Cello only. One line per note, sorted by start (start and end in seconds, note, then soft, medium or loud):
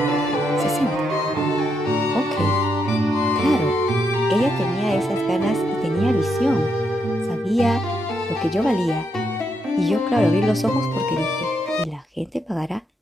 0.00 0.29 D3 medium
0.35 0.80 D3 medium
0.86 1.30 D#3 medium
1.36 1.83 D3 medium
1.86 2.33 A2 medium
2.37 2.84 G2 medium
2.87 3.35 A2 medium
3.38 3.85 F#2 medium
3.89 4.36 A#2 medium
4.40 4.87 C3 medium
4.91 5.39 C#3 soft
5.41 5.92 D3 medium
5.95 6.46 G2 medium
6.50 7.00 A#2 soft
7.04 7.54 A2 soft
7.58 7.99 G2 medium
9.14 9.55 A2 medium
10.16 10.56 A#2 medium
10.67 11.07 C3 medium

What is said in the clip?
60. Ok, claro, ella tenía esas ganas y tenía visión, sabía lo que yo valía. Y yo, claro, abrí los ojos porque dije, ¿y la gente pagará?